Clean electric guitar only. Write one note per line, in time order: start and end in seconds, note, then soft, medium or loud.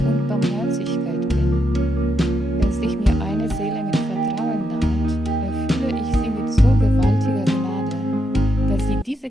0.00 0.40 F3 medium
0.00 0.20 A#3 medium
0.00 0.62 C#4 medium
0.20 0.86 A#3 medium
0.41 1.07 F3 medium
0.64 1.74 C#4 medium
0.87 1.51 A#3 medium
1.08 1.29 F3 medium
1.30 2.17 F3 medium
1.52 1.95 A#3 medium
1.75 2.39 C#4 medium
1.97 2.61 A#3 medium
2.18 2.83 F3 medium
2.40 3.15 C#4 medium
2.62 3.15 A#3 medium
2.84 3.06 F3 medium
3.06 4.81 D#3 medium
3.29 3.72 D#4 medium
3.50 4.15 G4 medium
3.72 4.38 D#4 medium
3.94 4.59 A#3 medium
4.16 5.25 G4 medium
4.38 5.04 D#4 medium
4.60 5.69 A#3 medium
4.83 6.58 D#3 medium
5.05 5.48 D#4 soft
5.26 5.91 G4 medium
5.48 6.14 D#4 medium
5.70 6.36 A#3 medium
5.92 6.67 G4 medium
6.14 6.67 D#4 medium
6.37 6.67 A#3 medium
6.59 8.33 D#3 medium
6.81 7.24 C4 medium
7.03 7.68 G#4 medium
7.25 7.90 C4 medium
7.47 8.12 G#3 medium
7.69 8.78 G#4 medium
7.91 8.56 C4 medium
8.13 9.02 G#3 medium
8.35 9.02 D#3 medium
8.57 9.00 C4 soft
8.79 9.02 G#4 medium